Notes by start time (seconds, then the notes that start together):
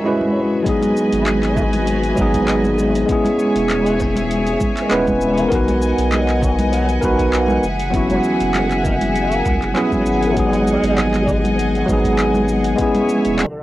Already playing: G#3 C#4 E4 F#4 G#4 A#4 E5
0.04 G#3 C#4 E4 F#4 B4
0.21 high conga
0.63 F#3 G#3 B3 F#4 B4 D#5 G#5, kick, open hi-hat, cabasa
0.67 D#4 G#4
0.82 open hi-hat, high conga, cabasa
0.97 cabasa
1.12 G#1, open hi-hat, cabasa
1.26 clap, open hi-hat, high conga, cabasa
1.43 clap, open hi-hat, cabasa
1.56 kick, low conga, cabasa
1.73 open hi-hat, high conga, cabasa
1.87 open hi-hat, cabasa
2.04 open hi-hat, cabasa
2.15 G#1 F#3 G#3 B3, kick, high conga, cabasa
2.20 D#4 G#4
2.34 kick, open hi-hat, cabasa
2.48 clap, open hi-hat, cabasa
2.64 high conga, cabasa
2.79 cabasa
2.95 open hi-hat, cabasa
3.06 G#3 B3 C#4 G#4 C#5 E5 G#5, kick, open hi-hat, cabasa
3.11 E4 G#4
3.25 open hi-hat, high conga, cabasa
3.39 cabasa
3.56 E1, open hi-hat, cabasa
3.70 clap, open hi-hat, high conga, cabasa
3.86 open hi-hat, cabasa
4.00 kick, low conga, cabasa
4.16 open hi-hat, high conga, cabasa
4.31 open hi-hat, cabasa
4.47 open hi-hat, cabasa
4.60 kick, high conga, cabasa
4.77 clap, open hi-hat, cabasa
4.89 E1 G#3 B3 C#4 E4 B4, clap, open hi-hat, cabasa
5.07 kick, high conga, cabasa
5.21 cabasa
5.38 open hi-hat, cabasa
5.49 B1 B3 D#4 A#4 D#5 F#5, kick, open hi-hat, cabasa
5.53 F#4 B4
5.68 open hi-hat, high conga, cabasa
5.82 cabasa
5.98 B1, open hi-hat, cabasa
6.12 clap, open hi-hat, high conga, cabasa
6.29 clap, open hi-hat, cabasa
6.42 kick, low conga, cabasa
6.59 open hi-hat, high conga, cabasa
6.73 open hi-hat, cabasa
6.89 open hi-hat, cabasa
7.01 B1 B3 D#4 F#4 A#4 B4, kick, high conga, cabasa
7.19 kick, open hi-hat, cabasa
7.34 clap, open hi-hat, cabasa
7.48 high conga, cabasa
7.63 F#1 G#4 E5, cabasa
7.80 open hi-hat, cabasa
7.91 F#3 B3 C#4, kick, open hi-hat, cabasa
7.95 E4 F#4
8.10 open hi-hat, high conga, cabasa
8.24 cabasa
8.40 F#1, open hi-hat, cabasa
8.54 clap, open hi-hat, high conga, cabasa
8.71 clap, open hi-hat, cabasa
8.85 kick, low conga, cabasa
9.01 open hi-hat, high conga, cabasa
9.15 open hi-hat, cabasa
9.31 open hi-hat, cabasa
9.45 C#2, kick, high conga, cabasa
9.62 F#1, clap, open hi-hat, cabasa
9.74 F#3 B3 C#4 E4 G#4, clap, open hi-hat, cabasa
9.92 kick, high conga, cabasa
10.06 G#1, cabasa
10.22 open hi-hat, cabasa
10.33 F#3 G#3 B3, kick, open hi-hat, cabasa
10.37 D#4 G#4 D#5
10.53 open hi-hat, high conga, cabasa
10.67 cabasa
10.83 G#1, open hi-hat, cabasa
10.97 clap, open hi-hat, high conga, cabasa
11.14 clap, open hi-hat, cabasa
11.27 kick, low conga, cabasa
11.44 open hi-hat, high conga, cabasa
11.59 open hi-hat, cabasa
11.75 open hi-hat, cabasa
11.86 G#1 F#3 G#3 B3, kick, high conga, cabasa
11.90 D#4 G#4
12.04 kick, open hi-hat, cabasa
12.19 clap, open hi-hat, cabasa
12.34 high conga, cabasa
12.49 cabasa
12.65 open hi-hat, cabasa
12.76 G#3 B3 C#4 C#5 E5, kick, open hi-hat, cabasa
12.81 E4 G#4
12.95 open hi-hat, high conga, cabasa
13.09 cabasa
13.25 E1, open hi-hat, cabasa
13.38 clap, open hi-hat, high conga, cabasa